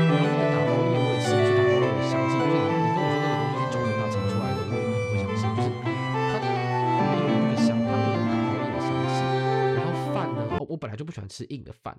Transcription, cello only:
Already playing: E3
0.09 D3
0.67 B2
1.24 A2
1.53 C3
2.40 D3
2.69 E3
2.98 D3
3.56 C3
3.70 B2
3.85 A2
4.13 G2
4.42 C3
4.71 B2
4.86 A2
5.14 G2
5.28 A2
5.57 B2
5.85 C3
6.42 B2
6.99 D3
7.28 C3
7.56 A#2
7.85 A2
8.14 A#2
8.44 C3
8.73 C3
10.50 F2

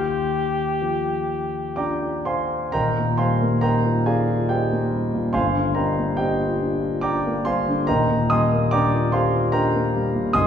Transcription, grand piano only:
Already playing: D#2 G4 G5
0.82 F3
1.76 D4 F4 D5 G5 A#5 D6
2.25 C5 F5 G#5 C6
2.72 D#1 D#2 A#4 D#5 G5 A#5
2.99 A#2
3.18 G3 C5 F5 G#5 C6
3.42 A#3
3.61 D#4 A#4 D#5 G5 A#5
3.85 F4
4.06 D#4 G#4 D5 F5 G#5
4.30 F4
4.49 D#4 G4 C5 D#5 G5
4.72 A#3
4.93 G3
5.14 A#2
5.33 G1 G2 C5 F5 G#5 C6
5.56 D3
5.75 G3 A#4 D#5 G5 A#5
5.99 A#3
6.17 D4 G4 C5 D#5 G5
6.41 F4
6.61 D4
6.82 F4
7.01 D4 D5 G5 A#5 D6
7.26 A#3
7.45 G3 C5 F5 G#5 C6
7.68 D3
7.87 D#1 D#2 A#4 D#5 G5 A#5
8.11 A#2
8.30 G3 D#5 G#5 C6 D#6
8.53 A#3
8.71 D4 D5 G5 A#5 D6
8.94 F4
9.12 G4 C5 F5 G#5 C6
9.34 F4
9.52 D4 A#4 D#5 G5 A#5
9.75 A#3
9.95 G3
10.15 A#2
10.33 F#1 F#2 D#5 G#5 C6 D#6

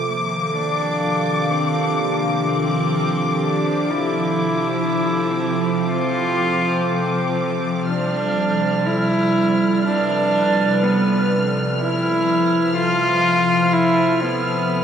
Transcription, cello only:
0.06 A#3
0.54 D4
1.51 C4
1.99 A#3
2.47 C4
3.44 D4
3.92 E4
5.88 F4
7.87 D4
8.86 E4
9.85 D4
10.84 B3
11.79 E4
12.76 F4
13.73 E4
14.23 B3

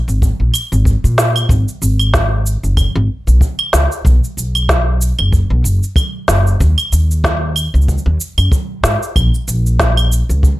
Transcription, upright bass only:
0.08 G#1
0.40 A#1
0.72 G#1
1.04 A#2
1.49 G#1
1.82 G#1
2.63 F#1
2.96 G#1
3.27 B1
3.73 C#2
4.05 B1
4.37 B1
5.19 F#1
5.50 B1
5.64 F#1
6.28 F#1
6.61 D#2
6.92 D#2
7.74 C#2
8.06 D#2
8.38 F#2
8.83 G#2
9.16 A#1
9.48 A#1
10.29 C#2

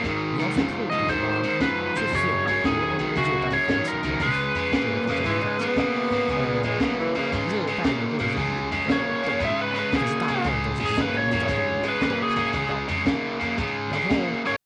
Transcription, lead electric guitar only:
0.90 D#5
1.09 C5
1.62 B4
1.97 C5
2.15 C#5
2.46 C#5
2.65 G#4
3.18 F#4
3.53 C#5
3.88 A#4
4.22 B4
8.92 C#5
9.45 E5
9.61 B4
9.79 B4
9.97 G#4
10.85 G#4
11.02 B4
11.17 C#5
11.89 B4
12.03 B4
12.22 G#4
14.47 C#5

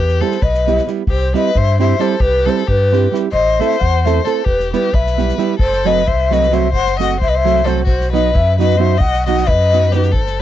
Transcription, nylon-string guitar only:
0.21 G3 B3 E4 G4
0.67 G3 B3 E4 G4
0.87 G3 B3 E4 G4
1.34 G3 C4 E4 G4
1.79 G3 C4 E4 G4
1.99 G3 C4 E4 G4
2.46 G3 C4 E4 G4
2.93 G3 C4 E4 G4
3.12 G3 C4 E4 G4
3.59 A3 C4 E4 A4
4.06 A3 C4 E4 A4
4.25 A3 C4 E4 A4
4.73 G3 B3 E4 G4
5.18 G3 B3 E4 G4
5.38 G3 B3 E4 G4
5.85 F#3 A3 C4 F#4
6.31 F#3 A3 C4 F#4
6.51 F#3 A3 C4 F#4
6.99 F#3 A3 C4 F#4
7.45 F#3 A3 C4 F#4
7.65 F#3 A3 C4 F#4
8.13 F#3 B3 D#4 F#4
8.59 F#3 B3 D#4 F#4
8.79 F#3 B3 D#4 F#4
9.27 F#3 B3 D#4 F#4
9.73 F#3 B3 D#4 F#4
9.94 F#3 B3 D#4 F#4

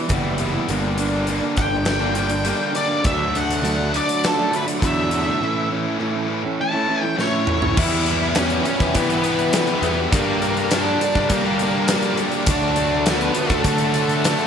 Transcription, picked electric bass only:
0.10 F#1
0.69 G1
1.57 G1
3.05 D2
4.82 E2
7.77 E2
8.80 E2
8.95 E3
9.82 E2
10.12 G2
11.16 G2
11.30 G3
12.47 D2
13.50 D2
13.64 D3

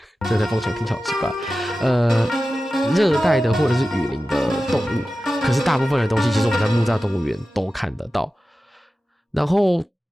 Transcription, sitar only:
0.24 F4
0.65 A#4
0.86 A#4
1.08 G4
1.42 G4
1.50 F4
1.70 A#4
2.10 A#3
2.32 C4
2.53 A#4
2.73 C4
2.84 C#4
2.93 A#4
3.13 D#4
3.53 F4
3.92 A#4
4.31 C#4
4.50 C4
4.68 A#3
4.89 A#4
5.07 A#4
5.26 C#4
5.41 C4
5.59 A#3
5.81 A#4
5.97 A#4
6.17 C#4
6.34 C4
6.53 G#3 A#3
6.65 A#3

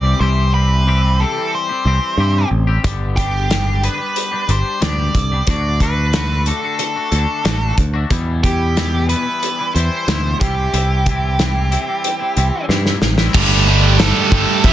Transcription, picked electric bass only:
Already playing: C2
0.20 C2
1.85 C2
2.17 G2
2.51 A1
2.84 G1
4.49 G1
4.82 D2
5.15 C2
5.47 D2
7.12 D2
7.45 A1
7.78 D2
8.11 E2
9.75 E2
10.08 D2
10.41 C2
10.73 C2
12.37 C2
12.69 G2
13.02 A1
13.35 G1
14.32 G1
14.64 E1

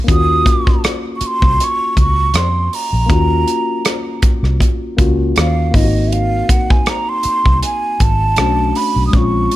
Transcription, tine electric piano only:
0.04 A#3 C#4
0.09 F4 F#4
3.06 A#3 C#4
3.10 F4 F#4
4.97 A#3 C#4 F4 F#4
5.71 A#3 C4
5.76 D#4 F4
5.84 F#4
8.37 A3 C#4 D4 F#4
9.10 G#3 C4
9.14 C#4 F4

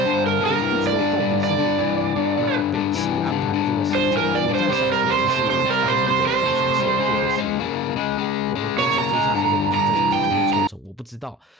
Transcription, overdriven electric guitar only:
0.05 G2 D3
0.41 G2 D3
0.62 G2 E3
0.98 G2 D3
1.20 G2 D3
1.58 G2 D3
1.78 G2 E3
2.16 G2 D3
2.36 G2 D3
2.74 G2 D3
2.95 G2 E3
3.29 G2 D3
3.53 G2 D3
3.89 G2 D3
4.11 G2 E3
4.48 G2 D3
4.69 C3 G3
5.06 C3 G3
5.28 C3 A3
5.65 C3 G3
5.85 C3 G3
6.22 C3 G3
6.44 C3 A3
6.79 C3 G3
6.99 C#3 G#3
7.38 C#3 G#3
7.59 C#3 A#3
7.96 C#3 G#3
8.17 C#3 G#3
8.55 C#3 G#3
8.77 C#3 A#3
9.13 C#3 G#3
9.34 G2 D3
9.71 G2 D3
9.93 G2 E3
10.30 G2 D3
10.51 G2 D3

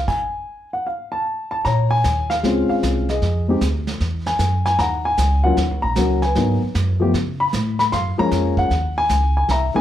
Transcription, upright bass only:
1.65 A#2
2.05 D#2
2.43 C#2
2.83 C2
3.22 F2
3.61 D2
4.01 E2
4.39 F#2
4.79 D#2
5.18 C#2
5.57 D#2
5.71 C#2
5.84 A#1
5.97 C#2
6.36 G#2
6.63 muted upright bass stroke
6.75 F#2
7.14 C#3
7.54 A2
7.93 F#2
8.19 muted upright bass stroke
8.32 F2
8.70 D#2
9.09 C#2
9.48 C2

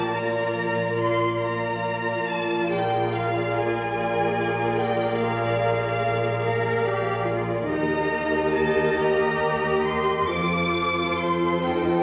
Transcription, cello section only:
Already playing: G4
0.14 F4
6.44 A#4
6.86 G4
7.28 F4
7.69 D#4
8.95 G4
10.28 F4
11.65 D#4

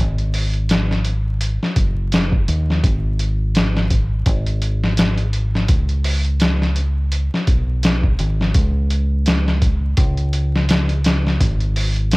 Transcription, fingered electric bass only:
0.00 G#1
1.76 F#1
2.48 D#2
2.84 G#1
4.27 G#1
5.69 C#2
7.48 B1
8.20 G#1
8.55 C#2
9.98 C#2
11.41 G#1

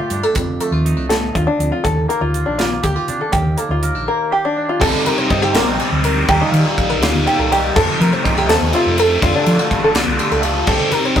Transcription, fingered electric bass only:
0.10 G2
0.36 F1
0.71 D#2
0.97 C2
1.35 D#2
1.59 D2
1.84 D#2
2.21 D2
2.46 A#1
2.84 D2
3.08 C3
3.33 D#2
3.69 D2
3.95 A#1
4.82 C2
5.06 C3
5.30 G2
5.54 A#1
5.67 A#1
5.91 D2
6.29 D#2
6.52 D#3
6.77 A#1
7.02 D2
7.14 D2
7.39 C2
7.76 F2
8.00 F3
8.25 C2
8.49 D#2
8.61 D#2
8.86 F2
9.22 F2
9.46 F3
9.71 A1
9.95 C2
10.07 C2
10.31 C#2
10.67 C2
10.92 C3
11.16 G2

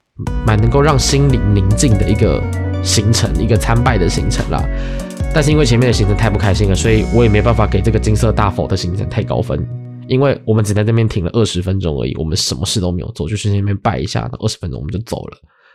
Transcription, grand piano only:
0.27 B3 B4
0.48 A#3 A#4
0.89 A#3 A#4
1.30 B3 B4
1.71 D4 D5
1.92 C#4 C#5
2.12 B3 B4
2.43 A#3 A#4
2.64 B3 B4
3.55 C#4 C#5
3.76 B3 B4
4.17 B3 B4
4.59 C#4 C#5
5.00 D4 D5
5.20 C#4 C#5
5.41 B3 B4
5.72 A#3 A#4
5.93 G3 G4
6.03 F#3 F#4
6.84 F#3

